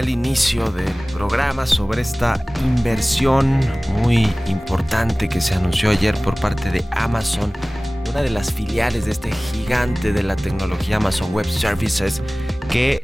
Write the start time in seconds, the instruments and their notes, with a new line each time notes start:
Already playing: sub bass C2, analog synth pad C4 G4 C5
0.03 kick, closed hi-hat
0.24 closed hi-hat, high conga
0.37 muted conga, low conga
0.45 sub bass C2, closed hi-hat
0.58 snare
0.66 kick, closed hi-hat, muted conga
0.79 cross-stick, high conga
0.87 snare, clap, closed hi-hat
1.00 cross-stick
1.08 closed hi-hat, muted conga
1.29 closed hi-hat
1.41 kick, cross-stick, muted conga, high conga
1.51 closed hi-hat
1.63 low conga
1.71 sub bass C2, analog synth pad F5, kick, closed hi-hat
1.93 closed hi-hat, muted conga, high conga
2.05 low conga
2.14 closed hi-hat
2.27 muted conga
2.35 kick, closed hi-hat
2.48 cross-stick, high conga
2.56 sub bass C2, snare, clap, closed hi-hat
2.69 muted conga
2.77 closed hi-hat
2.90 cello A#3, low conga
2.98 sub bass C2, closed hi-hat, muted conga
3.11 cello F3, high conga
3.19 cross-stick, closed hi-hat
3.40 cello D#3, kick, closed hi-hat, muted conga
3.62 closed hi-hat, high conga
3.74 muted conga, low conga
3.83 sub bass C2, closed hi-hat
3.95 snare
4.04 kick, closed hi-hat
4.16 cross-stick, muted conga, high conga
4.25 snare, clap, closed hi-hat
4.37 cross-stick
4.46 closed hi-hat, muted conga
4.67 sub bass D#2, closed hi-hat
4.79 kick, cross-stick, high conga
4.88 closed hi-hat, muted conga
5.01 low conga
5.09 sub bass C2, kick, closed hi-hat
5.22 muted conga
5.30 closed hi-hat, high conga
5.44 low conga
5.52 closed hi-hat
5.64 muted conga
5.73 kick, closed hi-hat
5.85 cross-stick, high conga
5.94 sub bass C2, snare, clap, closed hi-hat, muted conga
6.15 closed hi-hat
6.28 low conga
6.36 sub bass C2, closed hi-hat, muted conga
6.49 high conga
6.58 cross-stick, closed hi-hat
6.70 muted conga
6.79 kick, closed hi-hat
6.99 closed hi-hat, high conga
7.12 muted conga, low conga
7.21 sub bass A#1, closed hi-hat
7.33 snare
7.41 kick, closed hi-hat, muted conga
7.54 cross-stick, high conga
7.63 snare, clap, closed hi-hat
7.76 cross-stick
7.84 closed hi-hat, muted conga
8.06 closed hi-hat
8.18 kick, cross-stick, muted conga, high conga
8.27 closed hi-hat
8.40 low conga
8.48 sub bass C2, analog synth pad C5, kick, closed hi-hat
8.69 closed hi-hat, muted conga, high conga
8.81 low conga
8.90 closed hi-hat
9.03 muted conga
9.11 kick, closed hi-hat
9.24 cross-stick, high conga
9.32 sub bass C2, snare, clap, closed hi-hat
9.45 muted conga
9.54 closed hi-hat
9.66 cello A#3, low conga
9.75 sub bass C2, closed hi-hat, muted conga
9.87 cello F3, high conga
9.96 cross-stick, closed hi-hat
10.17 kick, closed hi-hat, muted conga
10.38 closed hi-hat, high conga
10.49 muted conga, low conga
10.59 sub bass C2, closed hi-hat
10.72 snare
10.80 cello F3, kick, closed hi-hat
10.93 cross-stick, muted conga, high conga
11.02 snare, clap, closed hi-hat
11.14 cross-stick
11.22 closed hi-hat, muted conga
11.35 cello F3
11.44 sub bass D#2, closed hi-hat
11.55 kick, cross-stick, high conga
11.65 closed hi-hat, muted conga
11.78 low conga
11.86 sub bass C2, kick, closed hi-hat
11.98 muted conga
12.07 closed hi-hat, high conga
12.19 low conga
12.28 closed hi-hat
12.40 muted conga
12.49 kick, closed hi-hat
12.62 cross-stick, high conga
12.70 sub bass C2, snare, clap, closed hi-hat, muted conga
12.92 closed hi-hat